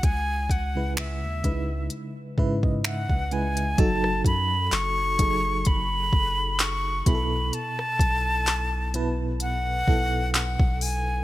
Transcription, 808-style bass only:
X:1
M:4/4
L:1/16
Q:"Swing 16ths" 1/4=64
K:F#dor
V:1 name="808-style bass" clef=bass
C,,2 C,,3 D,, C,,2 z2 G,,3 C,,3 | F,,,2 F,,2 F,,,2 F,,,2 F,,,2 F,,,4 B,,,2 | z2 B,,,8 B,,,3 B,,,3 |]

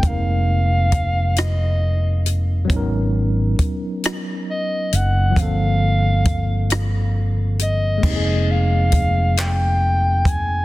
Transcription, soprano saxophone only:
X:1
M:6/8
L:1/8
Q:3/8=45
K:Ablyd
V:1 name="Soprano saxophone"
f3 e2 z | z4 e _g | f4 z e- | e f2 g2 a |]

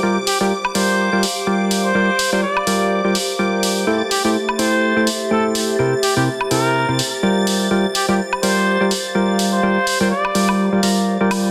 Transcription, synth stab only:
X:1
M:4/4
L:1/16
Q:"Swing 16ths" 1/4=125
K:Gdor
V:1 name="Synth stab"
[G,FBdg] z2 [G,FBdg] z2 [G,FBdg]3 [G,FBdg] z2 [G,FBdg]4 | [G,FBdg] z2 [G,FBdg] z2 [G,FBdg]3 [G,FBdg] z2 [G,FBdg]4 | [A,EAcg] z2 [A,EAcg] z2 [A,EAcg]3 [A,EAcg] z2 [A,EAcg]4 | [C,EBcg] z2 [C,EBcg] z2 [C,EBcg]3 [C,EBcg] z2 [G,FBdg]4 |
[G,FBdg] z2 [G,FBdg] z2 [G,FBdg]3 [G,FBdg] z2 [G,FBdg]4 | [G,FBdg] z2 [G,FBdg] z2 [G,FBdg]3 [G,FBdg] [G,FBdb]3 [G,FBdg]3 |]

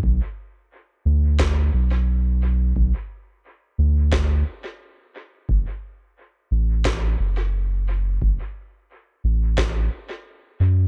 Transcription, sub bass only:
X:1
M:4/4
L:1/8
Q:"Swing 16ths" 1/4=88
K:Bm
V:1 name="Sub bass" clef=bass
B,,, z2 D,,2 B,,,3 | B,,, z2 D,,2 z3 | F,,, z2 A,,,2 F,,,3 | F,,, z2 A,,,2 z2 F,, |]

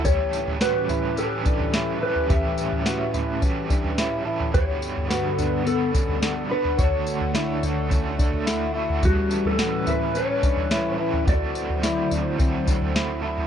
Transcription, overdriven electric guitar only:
X:1
M:4/4
L:1/8
Q:1/4=107
K:Amix
V:1 name="Overdriven electric guitar"
[A,,E,G,CGA]4 [G,CGA]3 [G,CGA] | [A,,E,G,CGA]4 [G,CGA]3 [G,CGA] | [G,DFB]4 [G,DFB]3 [DFB] | [D,A,DFA]4 [A,DFA]3 [DFA] |
[A,,E,G,CA]4 [G,CGA]3 [G,CGA] | [D,A,=CFA]4 [A,CFA]3 [CFA] |]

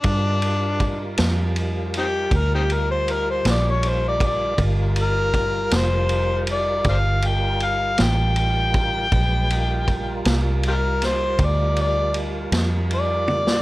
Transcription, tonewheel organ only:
X:1
M:12/8
L:1/8
Q:3/8=53
K:Gm
V:1 name="Tonewheel organ"
[G,FB]12 | [G,FB]12 | [^F,_A,=B] [G,=F_B]8- [G,FB]3 |]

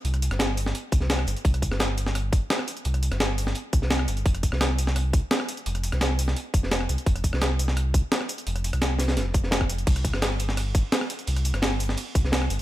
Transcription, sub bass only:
X:1
M:4/4
L:1/16
Q:1/4=171
K:Flyd
V:1 name="Sub bass" clef=bass
C,,3 G,,,4- G,,, z2 C,, C,,3 G,,, z | C,,3 G,,,8 z4 z | C,,3 G,,,4- G,,, z2 C,, C,,3 G,,,2 | F,,,3 C,,8 z4 z |
F,,,3 C,,4- C,, z2 F,,, F,,,3 C,, z | F,,,3 C,,8 z4 z | F,,,3 C,,4- C,, F,,,8 | C,,3 G,,,8 z4 z |
C,,3 G,,,4- G,,, z2 C,, C,,3 G,,, z |]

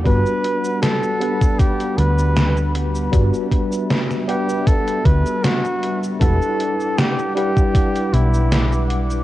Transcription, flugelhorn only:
X:1
M:4/4
L:1/16
Q:1/4=78
K:G
V:1 name="Flugelhorn"
B4 A4 G2 B4 z2 | z6 G2 A2 B2 F3 z | A4 G2 G4 E4 z2 |]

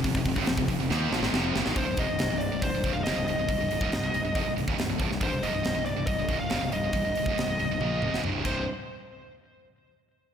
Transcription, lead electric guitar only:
X:1
M:4/4
L:1/16
Q:1/4=139
K:Cm
V:1 name="Lead electric guitar"
z16 | c2 e4 d2 c3 f e2 e2- | e8- e2 z6 | c2 e4 d2 e3 f3 e2- |
e12 z2 c2 | z16 |]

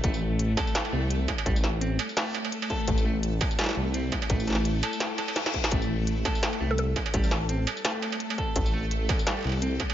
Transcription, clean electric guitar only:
X:1
M:4/4
L:1/8
Q:"Swing 16ths" 1/4=169
K:Am
V:1 name="Clean electric guitar"
A,3 A2 A, z2 | G, z C z A,3 A- | A A, z2 G, z C z | A,3 A2 A z2 |
A,3 A2 A, z2 | G, z C z A,3 A- | A A, z2 G, z C z |]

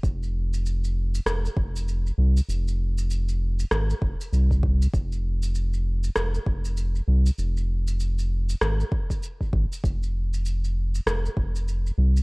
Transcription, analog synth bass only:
X:1
M:4/4
L:1/8
Q:"Swing 16ths" 1/4=98
K:Fm
V:1 name="Analog synth bass" clef=bass
F,,,4 F,,, F,,,2 C,, | F,,,4 A,,, F,,, C,,2 | F,,,4 F,,, F,,,2 C,, | F,,,4 A,,, z2 A,,, |
F,,,4 F,,, F,,,2 C,, |]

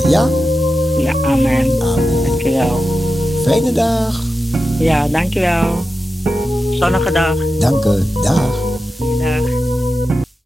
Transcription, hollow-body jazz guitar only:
X:1
M:4/4
L:1/8
Q:"Swing" 1/4=94
K:Ebm
V:1 name="Hollow-body jazz guitar"
[E,G,DF] z4 z [E,G,DF] z | [E,G,DF]3 z3 [E,G,DF] z | z [A,CGB] z [A,CGB] z4 | z2 [A,CGB] z4 [E,G,DF] |]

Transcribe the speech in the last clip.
Ja? ja, amen. Amen. Dankjewel. Fijne dag. Ja, dankjewel. Zonnige dag. Dank u. Dag. Goeiedag.